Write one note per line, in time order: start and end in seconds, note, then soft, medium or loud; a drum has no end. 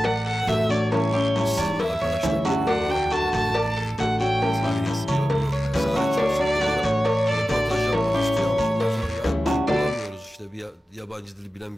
0.00 0.44 A1 medium
0.00 muted nylon-string guitar stroke medium
0.00 low agogo loud
0.00 long guiro medium
0.04 0.25 D5 medium
0.04 0.26 F#5 loud
0.04 cowbell loud
0.26 0.68 A4 medium
0.26 0.50 F#5 loud
0.47 1.51 A1 loud
0.47 0.69 D3 medium
0.47 0.69 A3 medium
0.47 0.69 D4 medium
0.47 0.68 F#4 medium
0.47 0.72 E5 loud
0.47 cowbell medium
0.47 low timbale medium
0.47 low agogo medium
0.47 short guiro medium
0.69 0.91 A3 medium
0.69 0.91 D4 medium
0.69 0.90 F#4 medium
0.69 1.12 C#5 medium
0.69 0.92 D5 loud
0.69 short guiro medium
0.91 1.12 E3 medium
0.91 1.13 G3 medium
0.91 1.13 C#4 medium
0.91 1.12 E4 medium
0.91 1.60 C#5 medium
0.91 cowbell loud
0.91 low agogo loud
0.91 long guiro medium
1.13 1.35 G3 medium
1.13 1.35 C#4 medium
1.13 1.34 E4 medium
1.13 1.56 G4 medium
1.35 1.78 E3 medium
1.35 1.79 G3 medium
1.35 1.79 C#4 medium
1.35 1.79 E4 medium
1.35 cowbell medium
1.35 low timbale medium
1.35 low agogo medium
1.35 short guiro medium
1.57 1.98 E2 medium
1.57 1.79 C#5 medium
1.57 1.81 D5 medium
1.57 low agogo loud
1.57 short guiro medium
1.79 2.01 E4 medium
1.79 2.45 E5 medium
1.79 muted nylon-string guitar stroke medium
1.79 cowbell loud
1.79 low agogo medium
1.79 long guiro medium
2.01 2.22 E2 medium
2.01 2.44 C#5 medium
2.01 low agogo medium
2.23 3.27 D2 medium
2.23 2.44 E3 medium
2.23 2.45 G3 medium
2.23 2.45 C#4 medium
2.23 2.44 E4 medium
2.23 cowbell medium
2.23 high timbale loud
2.23 short guiro medium
2.45 2.67 G3 medium
2.45 2.67 C#4 medium
2.45 2.66 E4 medium
2.45 2.66 F#4 medium
2.45 low timbale loud
2.45 low agogo loud
2.45 short guiro medium
2.67 2.88 D3 medium
2.67 2.88 A3 medium
2.67 3.10 D4 medium
2.67 2.89 D4 medium
2.67 2.88 F#4 medium
2.67 2.92 F#5 loud
2.67 cowbell loud
2.67 long guiro medium
2.89 3.10 A3 medium
2.89 3.10 D4 medium
2.89 3.10 F#4 medium
2.89 3.14 G5 loud
2.89 low agogo medium
3.11 3.53 D3 medium
3.11 3.54 A3 medium
3.11 3.54 D4 medium
3.11 3.54 F#4 medium
3.11 3.33 A5 loud
3.11 cowbell medium
3.11 low timbale medium
3.11 low agogo medium
3.11 short guiro medium
3.32 3.94 A1 loud
3.32 3.74 A5 loud
3.32 cowbell medium
3.32 short guiro medium
3.54 3.76 D5 medium
3.54 muted nylon-string guitar stroke medium
3.54 cowbell loud
3.54 low agogo loud
3.54 long guiro medium
3.77 4.19 A4 medium
3.98 5.02 A1 medium
3.98 4.19 D3 medium
3.98 4.20 A3 medium
3.98 4.20 D4 medium
3.98 4.19 F#4 medium
3.98 4.19 F#5 medium
3.98 cowbell medium
3.98 low timbale medium
3.98 low agogo medium
3.98 short guiro medium
4.20 4.42 A3 medium
4.20 4.42 D4 medium
4.20 4.41 F#4 medium
4.20 4.63 C#5 medium
4.20 4.61 G5 loud
4.20 short guiro medium
4.42 4.63 E3 medium
4.42 4.63 G3 medium
4.42 4.63 C#4 medium
4.42 4.62 E4 medium
4.42 cowbell medium
4.42 low agogo loud
4.42 long guiro medium
4.63 4.85 G3 medium
4.63 4.85 C#4 medium
4.63 4.85 E4 medium
4.63 5.07 G4 medium
4.85 5.29 E3 medium
4.85 5.29 G3 medium
4.85 5.29 C#4 medium
4.85 5.30 E4 medium
4.85 cowbell medium
4.85 low timbale medium
4.85 low agogo medium
4.85 short guiro medium
5.08 5.70 C#2 medium
5.08 5.29 C#5 medium
5.08 low agogo loud
5.08 short guiro medium
5.30 5.51 E4 medium
5.30 muted nylon-string guitar stroke medium
5.30 cowbell loud
5.30 low agogo medium
5.30 long guiro medium
5.52 5.94 C#5 medium
5.52 low agogo medium
5.73 6.77 D2 medium
5.73 5.95 E3 medium
5.73 5.95 G3 medium
5.73 5.95 C#4 medium
5.73 5.94 E4 medium
5.73 5.98 B4 loud
5.73 cowbell medium
5.73 low timbale medium
5.73 short guiro medium
5.95 6.17 G3 medium
5.95 6.17 C#4 medium
5.95 6.16 E4 medium
5.95 6.17 F#4 medium
5.95 6.42 C#5 loud
5.95 low agogo loud
5.95 short guiro medium
6.17 6.38 D3 medium
6.17 6.39 A3 medium
6.17 6.60 D4 medium
6.17 6.39 D4 medium
6.17 6.38 F#4 medium
6.17 cowbell loud
6.17 long guiro medium
6.39 6.60 A3 medium
6.39 6.61 D4 medium
6.39 6.60 F#4 medium
6.39 6.86 D5 loud
6.39 low agogo medium
6.61 7.04 D3 medium
6.61 7.04 A3 medium
6.61 7.04 D4 medium
6.61 7.04 F#4 medium
6.61 cowbell medium
6.61 low timbale medium
6.61 low agogo loud
6.61 short guiro medium
6.83 7.45 A1 loud
6.83 7.29 C#5 loud
6.83 cowbell medium
6.83 short guiro medium
7.04 7.26 D5 medium
7.04 muted nylon-string guitar stroke medium
7.04 cowbell loud
7.04 low agogo loud
7.04 long guiro medium
7.27 7.69 A4 medium
7.27 7.49 D5 loud
7.48 8.52 A1 medium
7.48 7.70 D3 medium
7.48 7.70 A3 medium
7.48 7.70 D4 medium
7.48 7.69 F#4 medium
7.48 7.70 D5 loud
7.48 cowbell medium
7.48 low timbale medium
7.48 low agogo medium
7.48 short guiro medium
7.70 7.92 A3 medium
7.70 7.92 D4 medium
7.70 7.91 F#4 medium
7.70 8.13 C#5 medium
7.70 7.95 D5 loud
7.70 short guiro medium
7.92 8.13 E3 medium
7.92 8.14 G3 medium
7.92 8.13 C#4 medium
7.92 8.12 E4 medium
7.92 9.24 C#5 loud
7.92 cowbell loud
7.92 low agogo loud
7.92 long guiro medium
8.14 8.36 G3 medium
8.14 8.36 C#4 medium
8.14 8.35 E4 medium
8.14 8.57 G4 medium
8.36 8.79 E3 medium
8.36 8.80 G3 medium
8.36 8.80 C#4 medium
8.36 8.80 E4 medium
8.36 cowbell medium
8.36 low timbale medium
8.36 low agogo medium
8.36 short guiro medium
8.58 8.99 A2 medium
8.58 8.80 C#5 medium
8.58 low agogo loud
8.58 short guiro medium
8.80 9.01 E4 medium
8.80 muted nylon-string guitar stroke medium
8.80 cowbell loud
8.80 low agogo medium
8.80 long guiro medium
9.02 9.22 E2 medium
9.02 9.45 C#5 medium
9.02 low agogo medium
9.24 9.63 D2 loud
9.24 9.45 E3 medium
9.24 9.45 G3 soft
9.24 9.46 C#4 medium
9.24 9.44 E4 medium
9.24 cowbell medium
9.24 high bongo medium
9.24 low timbale medium
9.24 short guiro medium
9.45 9.68 G3 medium
9.45 9.67 C#4 medium
9.45 9.67 E4 medium
9.45 9.67 F#4 medium
9.45 low bongo medium
9.45 high timbale loud
9.45 low agogo loud
9.45 short guiro medium
9.67 9.88 D2 medium
9.67 9.85 D3 medium
9.67 9.86 A3 medium
9.67 9.88 D4 medium
9.67 9.86 D4 medium
9.67 9.86 F#4 medium
9.67 9.88 A4 medium
9.67 9.88 D5 loud
9.67 9.88 D5 medium
9.67 low bongo loud
9.67 low timbale loud
9.67 long guiro loud